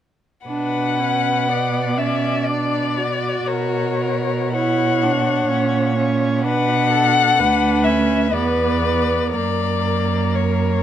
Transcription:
0.47 B2 D4 B4 F#5
0.99 C#4
1.48 B3 D5
1.97 C#4 E5
2.46 D4 D5
2.97 F#4
3.48 B2 A#4 C#5
4.02 A#4
4.53 E4 C#5 F#5
5.03 D4
5.49 A#2 C#4
5.96 C#4
6.42 B2 D4 B4 F#5
6.91 A4
7.38 D2 D4 B4
7.84 C#4 E5
8.33 E2 B3 B4 D5
9.33 F#2 A#3 A#4 D5
10.35 C#5

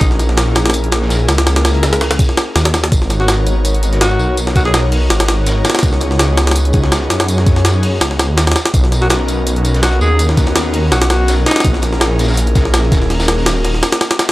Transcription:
0.01 A#1 A#3 C#4 E4 G#4 A#4, kick, closed hi-hat, tambourine
0.11 snare
0.19 snare, closed hi-hat, tambourine
0.29 snare
0.37 snare, closed hi-hat, tambourine
0.55 snare, closed hi-hat, tambourine
0.66 snare, closed hi-hat
0.70 snare, closed hi-hat, tambourine
0.74 closed hi-hat
0.84 closed hi-hat
0.92 A#3 C#4 E4 G#4 A#4, snare, closed hi-hat, tambourine
1.02 snare
1.09 snare, closed hi-hat, tambourine
1.20 closed hi-hat
1.28 C#2, snare, closed hi-hat, tambourine
1.38 snare, closed hi-hat
1.46 A#3 C#4 E4 G#4 A#4, snare, closed hi-hat, tambourine
1.56 snare, closed hi-hat
1.65 snare, closed hi-hat, tambourine
1.74 closed hi-hat
1.83 snare, closed hi-hat, tambourine
1.93 snare, closed hi-hat
2.01 snare, closed hi-hat, open hi-hat
2.11 snare, closed hi-hat
2.19 kick, closed hi-hat, tambourine
2.29 snare
2.37 snare, closed hi-hat, tambourine
2.56 D#2, snare, closed hi-hat, tambourine
2.65 snare, closed hi-hat
2.74 snare, closed hi-hat, tambourine
2.84 snare, closed hi-hat
2.92 G#1 B3 D#4 F#4 A#4 C#5, kick, closed hi-hat, tambourine
3.02 snare
3.10 snare, closed hi-hat, tambourine
3.20 F#4, snare
3.28 F#4, snare, closed hi-hat, tambourine
3.47 closed hi-hat, tambourine
3.65 closed hi-hat, tambourine
3.75 closed hi-hat
3.83 B3 D#4 F#4 A#4 C#5, closed hi-hat, tambourine
3.92 snare, closed hi-hat
4.01 F#4, snare, closed hi-hat, tambourine
4.11 closed hi-hat
4.19 B1, tambourine
4.37 B3 D#4 F#4 A#4 C#5, closed hi-hat, tambourine
4.47 snare
4.56 F#4, kick, snare, closed hi-hat, tambourine
4.65 G#4, snare, closed hi-hat
4.74 G#4, snare, closed hi-hat, tambourine
4.92 closed hi-hat, open hi-hat
5.10 G#1, snare, closed hi-hat, tambourine
5.20 snare, closed hi-hat
5.28 B3 D#4 F#4 A#4 C#5, snare, closed hi-hat, tambourine
5.46 snare, closed hi-hat, tambourine
5.64 snare, closed hi-hat, tambourine
5.70 snare, closed hi-hat
5.75 snare, closed hi-hat, tambourine
5.79 snare, closed hi-hat, tambourine
5.83 C#2 B3 D#4 F#4 G#4 C#5, kick, closed hi-hat, tambourine
5.93 snare
6.01 snare, closed hi-hat, tambourine
6.11 snare
6.19 snare, closed hi-hat, tambourine
6.37 snare, closed hi-hat, tambourine
6.47 snare, closed hi-hat
6.51 snare, closed hi-hat, tambourine
6.56 closed hi-hat
6.65 closed hi-hat
6.73 B3 D#4 F#4 G#4 C#5, kick, closed hi-hat, tambourine
6.83 snare
6.92 snare, closed hi-hat, tambourine
7.02 closed hi-hat
7.10 F#2, snare, closed hi-hat, tambourine
7.20 snare, closed hi-hat
7.28 B3 D#4 F#4 G#4 C#5, closed hi-hat, tambourine
7.38 snare
7.46 kick, snare, closed hi-hat, tambourine
7.56 snare, closed hi-hat
7.65 snare, closed hi-hat, tambourine
7.83 closed hi-hat, open hi-hat
8.01 C#2, snare, closed hi-hat, tambourine
8.11 snare
8.19 snare, closed hi-hat, tambourine
8.29 D#2
8.37 snare, closed hi-hat, tambourine
8.47 snare, closed hi-hat
8.52 snare, closed hi-hat
8.56 snare, closed hi-hat, tambourine
8.65 snare, closed hi-hat
8.74 B1 B3 C#4 D#4 F#4 A#4, kick, closed hi-hat, tambourine
8.84 snare
8.92 snare, closed hi-hat, tambourine
9.02 F#4, snare
9.10 F#4, snare, closed hi-hat, tambourine
9.28 closed hi-hat, tambourine
9.47 closed hi-hat, tambourine
9.56 closed hi-hat
9.64 B3 C#4 D#4 F#4 A#4, closed hi-hat, tambourine
9.74 snare, closed hi-hat
9.83 F#4, snare, closed hi-hat, tambourine
9.92 closed hi-hat
10.01 D#2 G#4, tambourine
10.19 B3 C#4 D#4 F#4 A#4, closed hi-hat, tambourine
10.29 snare
10.37 kick, snare, closed hi-hat, tambourine
10.46 snare, closed hi-hat
10.56 snare, closed hi-hat, tambourine
10.73 closed hi-hat, open hi-hat
10.92 B1 F#4, snare, closed hi-hat, tambourine
11.02 snare, closed hi-hat
11.10 B3 C#4 D#4 F#4 A#4, snare, closed hi-hat, tambourine
11.28 snare, closed hi-hat, tambourine
11.46 D#4, snare, closed hi-hat, tambourine
11.51 snare, closed hi-hat
11.56 snare, closed hi-hat, tambourine
11.60 snare, closed hi-hat, tambourine
11.64 A#1 A#3 C#4 E4 G#4 A#4, kick, closed hi-hat, tambourine
11.74 snare
11.82 snare, closed hi-hat, tambourine
11.93 snare
12.00 snare, closed hi-hat, tambourine
12.19 snare, closed hi-hat, tambourine
12.24 snare, tambourine
12.28 snare, tambourine
12.33 snare, tambourine
12.37 closed hi-hat, tambourine
12.47 closed hi-hat
12.55 A#3 C#4 E4 G#4 A#4, kick, snare, closed hi-hat, tambourine
12.65 snare
12.74 snare, closed hi-hat, tambourine
12.85 closed hi-hat
12.92 D#1, kick, snare, closed hi-hat, tambourine
13.02 snare
13.10 A#3 C#4 D#4 F#4 A#4, snare, closed hi-hat, open hi-hat
13.20 snare, tambourine
13.28 snare, closed hi-hat
13.38 open hi-hat
13.46 snare, closed hi-hat, tambourine
13.64 snare, closed hi-hat, open hi-hat
13.74 snare
13.83 snare, closed hi-hat, tambourine
13.92 snare, closed hi-hat
14.01 snare, closed hi-hat, tambourine
14.11 snare, closed hi-hat
14.19 snare, closed hi-hat, tambourine

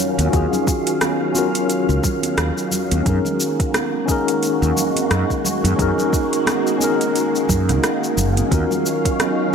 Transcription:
Already playing: D#3 F#3 C#4 F4 F#4 A#4 F5
0.18 D#2, closed hi-hat, high conga, cabasa
0.30 D#2 C#4 F4 F#4, kick, closed hi-hat, cabasa
0.36 G#4
0.53 low conga, cabasa
0.67 kick, cabasa
0.87 closed hi-hat, cabasa
1.01 cross-stick, closed hi-hat, high conga, cabasa
1.33 C#4 F4 F#4, high conga, cabasa
1.38 A#4
1.55 closed hi-hat, cabasa
1.70 closed hi-hat, cabasa
1.89 C#2, cabasa
2.04 kick, low conga, cabasa
2.23 closed hi-hat, high conga, cabasa
2.37 D#2, cross-stick, closed hi-hat, cabasa
2.58 cabasa
2.72 low conga, cabasa
2.91 D#2, closed hi-hat, high conga, cabasa
3.03 F#2 D#3 G#3 A#3 C#4 D#4 F#4 G#4, kick, closed hi-hat, cabasa
3.09 A#4
3.25 low conga, cabasa
3.40 cabasa
3.60 kick, closed hi-hat, cabasa
3.74 cross-stick, closed hi-hat, high conga, cabasa
4.06 C#4 D#4 G#4, kick, cabasa
4.12 A#4
4.28 closed hi-hat, cabasa
4.43 closed hi-hat, cabasa
4.62 D#2, cabasa
4.77 low conga, cabasa
4.96 closed hi-hat, high conga, cabasa
5.11 F#2, cross-stick, closed hi-hat, cabasa
5.30 kick, cabasa
5.45 low conga, cabasa
5.64 F#2, closed hi-hat, high conga, cabasa
5.76 F#2 C#4 D#4 G#4, kick, closed hi-hat, cabasa
5.82 A#4
5.98 low conga, cabasa
6.13 kick, cabasa
6.33 closed hi-hat, cabasa
6.47 cross-stick, closed hi-hat, high conga, cabasa
6.67 cabasa
6.78 C#4 D#4 G#4, high conga, cabasa
6.84 A#4
7.01 closed hi-hat, cabasa
7.16 closed hi-hat, cabasa
7.36 cabasa
7.49 F#2, kick, low conga, cabasa
7.69 C#2, cross-stick, closed hi-hat, high conga, cabasa
7.84 cross-stick, closed hi-hat, cabasa
8.04 cabasa
8.17 F#1, low conga, cabasa
8.37 closed hi-hat, high conga, cabasa
8.49 D#2 F#3 C#4 F4 F#4 F5, kick, closed hi-hat, cabasa
8.54 A#4
8.71 low conga, cabasa
8.86 cabasa
9.05 kick, closed hi-hat, cabasa
9.20 cross-stick, closed hi-hat, high conga, cabasa
9.50 C#4

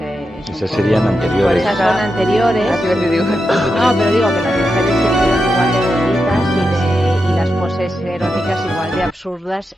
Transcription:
Already playing: D2 F#3 A3 D4 F#4 F#5
0.22 A4
0.61 F#4
0.71 B1 B2 D3 F#3 B3 D4 B4 D5 D6, tam-tam
0.84 F#3 B3
0.95 D3 D4 E4 E5 E6
1.08 F#3 B3
1.18 B2 D3 F#3 B3 D4 F#4 B4 F#5 F#6
1.31 F#3 B3
1.41 D3 D4 G4 G5 G6
1.55 F#3 B3
1.65 A1 A2 B2 F#3 A3 B3 D#4 A4 B4 A5 A6
1.78 B3 F#4
1.88 A3 D#4 F#4 F#5 F#6
2.01 B3 F#4
2.12 B2 F#3 A3 B3 D#4 F#4 B4 F#5 F#6
2.24 B3 F#4
2.36 A3 D#4
2.48 B3 F#4
2.58 G1 G2 G3 B3 D4 E4 B4 D5 D6
2.71 B3 G4
2.82 G3 E4 E5 E6
2.94 B3 G4
3.05 G3 E4
3.18 B3 G4
3.30 G3 E4
3.40 B3 G4
3.52 G3 E4
3.64 B3 G4
3.75 G3 E4 F#4 F#5 F#6
3.87 B3 G4
3.98 G3 E4 E5 E6
4.10 B3 G4
4.21 G3 D4 E4 D5 D6
4.31 B3 G4
4.43 A#1 F#2 A#2 F#3 C#4 E4 F#4 C#5 C#6
4.55 E4 A#4
4.66 C#4 D4 F#4 D5 D6
4.78 E4 A#4
4.89 F#2 F#3 C#4 E4 F#4 E5 E6
5.02 E4 A#4
5.12 C#4 F#4 F#5 F#6
5.25 E4 A#4
5.34 B1 F#2 B2 F#3 B3 D4 F#4 G4 G5 G6
5.48 D4 B4
5.59 B3 F#4
5.69 D4 F#4 B4 F#5 F#6
5.81 B3 E4 F#4 E5 E6
5.95 D4 B4
6.06 B3 F#4
6.14 D4 B4 D5 D6
6.28 F#1 F#2 F#3 B3 D4 G4 B4 G5 G6
6.41 D4 D5
6.52 B3 B4
6.64 D4 D5
6.76 F#2 F#3 B3 F#4 B4 F#5 F#6
6.81 D4
6.88 D4 D5
7.01 B3 B4
7.13 D4 D5
7.24 F#2 F#3 A#3 C#4 A#4 C#5
7.37 C#4 C#5
7.49 A#3 A#4
7.61 C#4 C#5
7.73 A#3 A#4
7.84 C#4 C#5
7.97 A#3 A#4
8.08 C#4 C#5
8.20 G#1 G#2 B2 E3 B3 D4 E4 B4 D5 E5 E6
8.33 G#2 D4 B4
8.44 G#1 G#2 D4 F#4 B4 F#5 F#6
8.57 G#2 D4 B4
8.68 G#1 G#2 D4 G#4 B4 G#5 G#6
8.91 G#1 G#2 D4 A4 B4 A5 A6
9.05 G#2 D4 B4

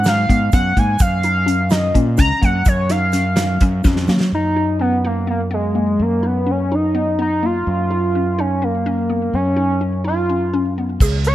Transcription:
Already playing: G#2
0.04 D#4 F5 C7, snare, closed hi-hat, shaker
0.29 G#2 B3, kick, closed hi-hat
0.52 F#2 B3 F#5 C#7, kick, closed hi-hat, shaker
0.77 G#2 A#3 G#5 D#7, kick, closed hi-hat
0.99 F#2 F5 C7, kick, closed hi-hat, shaker
1.23 D#4, closed hi-hat
1.46 C#4, closed hi-hat
1.70 D#4 D#5 A#6, snare, closed hi-hat, shaker
1.94 A#2 C#4, kick, closed hi-hat
2.17 C#2 C#4 A#5 F7, kick, snare, closed hi-hat, shaker
2.42 F#2 A#3 F#5 C#7, kick, closed hi-hat
2.65 F#2 C#5 G#6, kick, closed hi-hat, shaker
2.89 D#4 F5 C7, snare, closed hi-hat
3.12 C#4, snare, closed hi-hat, shaker
3.36 D#4, snare, closed hi-hat, shaker
3.61 F#2 C#4, kick, closed hi-hat
3.84 F2 C#4, kick, snare, shaker
3.96 snare
4.08 F#3 A#3, snare, shaker
4.20 snare
4.32 F#2 D#4 A#5
4.56 D#4
4.79 B3 C#4 F#5
5.05 A#3 D#4 F5
5.27 A#3 B3 F5
5.51 G#3 B3 D#5
5.75 A#3
6.00 F#2 A#3 F5
6.23 B3 D#4 F#5
6.46 C#4
6.51 C#4 G#5
6.72 D#4 A#5
6.95 B3
7.19 B3 D#4 A#5
7.43 A#3 F4 C6
7.67 F#2
7.91 D#4
8.15 C#4
8.39 C#4 D#4 G#5
8.62 A#3 C#4 F5
8.86 C#4
9.10 B3
9.34 F#2 C#4 G#5
9.56 D#4
9.81 C#4
10.04 D#4 F4 C6
10.29 C#4
10.54 C#4
10.78 B3
11.00 C#2 G#4, kick, crash, shaker
11.24 C#5 G#6, closed hi-hat, shaker

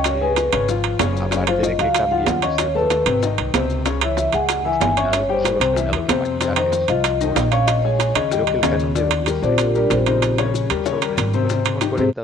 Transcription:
Already playing: C#2 C#4 C#5 C#6
0.04 C#5, high bongo, high timbale, maracas
0.21 G#3 G#4 B4 G#5, high bongo
0.36 high bongo, high timbale, low timbale, maracas
0.53 G#1 C#3 C#4 C#5, high timbale, maracas
0.69 F3 F4 F5, high bongo, maracas
0.84 high bongo, high timbale
0.99 F#1 C#3 C#4 C#5, high bongo, low bongo, high timbale, low timbale, maracas
1.16 high bongo, maracas
1.31 C#3 C#4 C#5, high bongo, high timbale, maracas
1.47 F3 F4 C5 F5, high bongo, high timbale
1.63 D#5, high bongo, low timbale, maracas
1.79 C#2 F#3 F#4 F5, high timbale, maracas
1.95 high bongo, high timbale, maracas
2.11 F3 F4 F5 F#5, high bongo
2.26 D#2 F#5, high bongo, low bongo, high timbale, low timbale, maracas
2.42 C#4 C#5 D#5 C#6, high bongo, high timbale, maracas
2.58 C#5, high bongo, high timbale, maracas
2.75 A3 A4 B4 A5, high bongo
2.90 high bongo, high timbale, low timbale, maracas
3.06 G#1 C3 C4 C5, high timbale, maracas
3.23 D#3 D#4 D#5, high bongo, maracas
3.38 C2, high bongo, high timbale
3.54 C#2 C3 C4 C5, high bongo, low bongo, high timbale, low timbale, maracas
3.70 high bongo, maracas
3.86 C#3 C#4 C#5, high bongo, high timbale, maracas
4.01 E3 E4 C#5 E5, high bongo, high timbale
4.17 E5, high bongo, low timbale, maracas
4.33 C#2 G#3 G#4 F#5 G#5, high timbale, maracas
4.49 high bongo, high timbale, maracas
4.65 E3 E4 E5 G#5, high bongo
4.80 G1 G#5, high bongo, low bongo, high timbale, low timbale, maracas
4.97 C#4 C#5 E5 C#6, high bongo, high timbale, maracas
5.13 C#5, high bongo, high timbale, maracas
5.29 G3 G4 C5 G5, high bongo
5.45 high bongo, high timbale, low timbale, maracas
5.60 C2 C3 C4 C5, high timbale, maracas
5.76 E3 E4 E5, high bongo, maracas
5.92 E2, high bongo, high timbale
6.08 F2 C3 C4 C5, high bongo, low bongo, high timbale, low timbale, maracas
6.25 high bongo, maracas
6.40 C3 C4 C5, high bongo, high timbale, maracas
6.56 D#3 D#4 C5 D#5, high bongo, high timbale
6.72 high bongo, low timbale, maracas
6.88 C2 F3 F4 D#5 F5, high timbale, maracas
7.04 high bongo, high timbale, maracas
7.20 D#3 D#4 D#5, high bongo, maracas
7.35 A#1, high bongo, low bongo, high timbale, low timbale, maracas
7.51 C#4 C#5 F5 C#6, high bongo, high timbale, maracas
7.66 D#5, high bongo, high timbale, maracas
7.82 G#3 G#4 C#5 G#5, high bongo
7.99 high bongo, high timbale, low timbale, maracas
8.15 D#2 C#3 C#4 C#5 D#5, high timbale, maracas
8.31 G3 G4 G5, high bongo, maracas
8.47 C#2, high bongo, high timbale
8.63 D#2 C#3 C#4 C#5, high bongo, low bongo, high timbale, low timbale, maracas
8.80 high bongo, maracas
8.95 D3 D4 D5, high bongo, maracas
9.11 high bongo, high timbale, maracas
9.26 G3 G4 A#4, high bongo, high timbale, maracas
9.42 A#1 D3 C4 D4 F4 G4 C5 D5, high bongo, maracas
9.58 A#3 F4 G4 A#4, high bongo, high timbale, maracas
9.74 G3 D4 G4 A#4 D5, high bongo, maracas
9.90 A#1 C4 F4 G4 C5, high bongo, low bongo, high timbale, maracas
10.06 C#3 D#4 C5, high timbale, maracas
10.22 high bongo, high timbale, maracas
10.38 C#3 C#4 C#5, high bongo, high timbale, maracas
10.54 high bongo, maracas
10.70 D#2 G3 G4 A#4, high timbale, maracas
10.86 C#3 C#4 C#5, high bongo, maracas
11.02 G3 G4 A#4, high bongo, high timbale, maracas
11.18 G#1, high bongo, low bongo, high timbale, maracas
11.33 C3 C4 C5, high bongo, maracas
11.49 C3 C4 C5, high bongo, maracas
11.65 high bongo, high timbale, maracas
11.81 D#3 D#4 G4, high bongo, high timbale, maracas
11.97 G#2 C3 C4 G4 G#4 C5, high bongo, maracas

